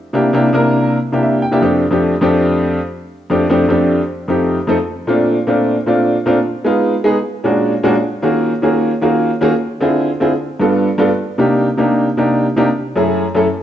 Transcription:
0.13 C3 A#3 D4 E4 G4
0.33 C3 A#3 D4 E4 G4
0.53 C3 A#3 D4 E4 A#4
1.12 C3 A#3 D4 E4 G4
1.23 E5
1.42 G5
1.52 C3 A#3 D4 E4 G4
1.61 F2 A3 C4 D4 G4
1.91 F2 A3 C4 D4 G4
2.21 F2 A3 C4 D4 G4
3.30 F2 A3 C4 D4 G4
3.50 F2 A3 C4 D4 G4
3.69 F2 A3 C4 D4 G4
4.28 F2 A3 C4 D#4 G4
4.67 F2 A3 C4 D#4 A4
5.07 A#2 A3 C4 D4 F4
5.47 A#2 A3 C4 D4 F4
5.86 A#2 A3 C4 D4 F4
6.26 A#2 A3 C4 D4 F4
6.65 G#3 B3 D#4 F4
7.04 G#3 B3 D#4 G#4
7.44 A#2 G#3 C#4 D4 F#4
7.83 A#2 G#3 C#4 D4 F#4
8.22 D#3 A#3 C#4 F4 F#4 G#4
8.62 D#3 A#3 C#4 F4 F#4 G#4
9.01 D#3 A#3 C#4 F4 F#4 G#4
9.41 D#3 A#3 C#4 F4 F#4 G#4
9.80 D3 C4 E4 F4 G#4
10.20 D3 C4 E4 F4 G#4
10.60 G2 B3 D4 F4 A4
10.98 G2 B3 D4 F4 A4
11.38 C3 A#3 D4 D#4 G4
11.77 C3 A#3 D4 D#4 G4
12.17 C3 A#3 D4 D#4 G4
12.56 C3 A#3 D4 D#4 G4
12.96 F#2 A3 C#4 E4 G#4
13.35 F#2 A3 C#4 E4 A4

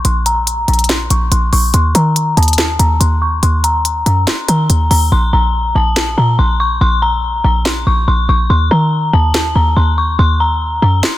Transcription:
0.05 A#1 C6, closed hi-hat
0.26 A#5, closed hi-hat
0.47 closed hi-hat
0.68 A#1 A#5, closed hi-hat
0.73 closed hi-hat
0.79 closed hi-hat
0.84 closed hi-hat
0.89 snare, clap, closed hi-hat
1.10 A#1 C#6, closed hi-hat
1.31 A#1 C6, closed hi-hat
1.53 A#1 C#6, open hi-hat
1.74 D#2 C6, closed hi-hat
1.95 D#3 A#5, closed hi-hat
2.16 closed hi-hat
2.37 D#2 A5, closed hi-hat
2.43 closed hi-hat
2.48 closed hi-hat
2.53 closed hi-hat
2.58 A5, snare, clap, closed hi-hat
2.79 D#2 A#5, closed hi-hat
3.00 D#2 C6, closed hi-hat
3.22 C#6
3.43 D#2 C6, closed hi-hat
3.64 A#5, closed hi-hat
3.85 closed hi-hat
4.06 F#2 A#5, closed hi-hat
4.27 snare, clap, closed hi-hat
4.48 D#3 A#5, closed hi-hat
4.70 D#2, closed hi-hat
4.91 D#2 A#5, open hi-hat
5.12 A#1 C6
5.33 A#1 A#5
5.75 A#1 A5
5.96 snare, clap
6.18 A#2 A#5
6.39 A#1 C6
6.60 C#6
6.81 A#1 C6
7.02 A#5
7.44 A#1 A#5
7.65 C6, snare, clap
7.87 A#1 C#6
8.08 A#1 C6
8.29 A#1 C#6
8.50 D#2 C6
8.71 D#3 A#5
9.13 D#2 A5
9.34 snare, clap
9.55 D#2 A#5
9.76 D#2 C6
9.98 C#6
10.19 D#2 C6
10.40 A#5
10.82 F#2 A#5
11.03 C6, snare, clap

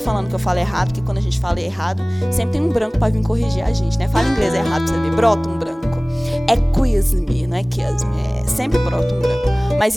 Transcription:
0.05 B1 B2 A3
0.54 A3
0.77 B1 D#3
1.50 F#2
1.99 F#4
2.21 D#3 B3
2.70 F#4
2.94 A1 A2
3.42 C#4
3.65 A1 E3
4.15 E4 G4
4.37 E2
4.41 B3 E4
4.65 E4
4.88 C#4
5.12 E3 C#4
5.82 E1 E2 D4
6.33 D4
6.55 E1 E3
7.27 B1 B2
7.78 G#4
8.01 G#2
8.47 A2
8.71 B1 B2 B3 A4 B4
8.99 D5
9.21 A4 B4
9.43 B1 B3 G4
9.70 D4

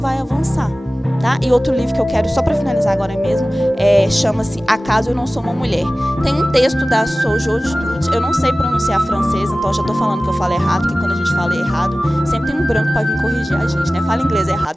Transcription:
Already playing: A#1 D4 E4 A#4
0.30 C2 C3 E3 G3 C4 E4 A#4
0.67 G3 C4 E4 A#4
0.86 C2
1.03 C3 E3 G3 C4 E4 A#4
1.40 C2 G3 C4 E4 A#4 C5
1.76 C2 G3 C4 E4 A#4 E5
2.14 E2 G3 C4 E4 A#4 E5
2.50 C2 C3 E3 G3 C4 E4 A#4 D5
2.87 A#1 G3 C4 E4 A#4
3.24 A1 A2 E3 G3 C4 E4 A4 C5
3.59 G3 C4 E4 A4
3.79 A1
3.96 A2 E3 G3 C4 E4 A4
4.32 A1 G3 C4 E4 A4
4.69 G3 C4 E4 A4
4.88 C2
5.06 C2 G3 C4 E4 A4
5.25 A1
5.43 A2 E3 G3 C4 E4 A4
5.62 C2
5.79 A#1 G3 C4 E4 A4 D6
5.99 C2
6.16 D2 D3 F3 C4 E4 E6
6.53 F3 C4 E4
6.57 G6
6.73 D2
6.89 D3 F3 C4 E4
7.26 D2 F3 C4 E4
7.63 D2 D3 F3 C4 E4 F6
8.00 F2 F3 C4 E4 E6
8.36 E2 D3 C4 E4
8.73 D2 G3 A#3 F4
9.10 D2 D3 G3 A#3 F4 D6
9.46 G3 A#3 F4 C6
9.66 D2
9.83 D3 G3 A#3 F4
10.20 D2 G3 A#3 F4
10.56 F2 D3 G3 A#3 F4 D6
10.78 F6
10.92 F2 G3 A#3 F4 F6
11.29 D3 G3 A#3 F4
11.66 C2 G3 A#3 F4 D6
12.03 D2 D3 F3 C4 E4 E6
12.39 F3 C4 E4 G6
12.59 D2
12.76 D3 F3 C4 E4
13.13 D2 F3 C4 E4
13.49 D2 D3 F3 C4 E4 F6
13.86 F2 F3 C4 E4 E6
14.22 E2 D3 C4 E4
14.60 D2 G3 A#3 F4

